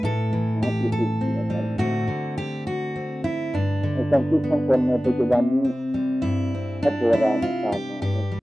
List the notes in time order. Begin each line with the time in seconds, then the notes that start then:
Already playing: A3 C4
0.03 A2 A4
0.33 E3
0.63 G4
0.92 A4
1.21 C4
1.50 G3
1.78 A2 D3 A3 C4 F#4
2.08 D3
2.38 G4
2.67 F#4
2.96 C4
3.24 E4
3.54 G2 D4
3.83 D3
4.14 B3
4.44 B3
4.73 D4
5.04 B3
5.32 C3
5.64 C4
5.94 G3
6.22 G2 E4
6.54 C4
6.83 D4
7.13 C3 E4
7.42 F4
7.72 G4
8.01 G2 G4
8.32 G3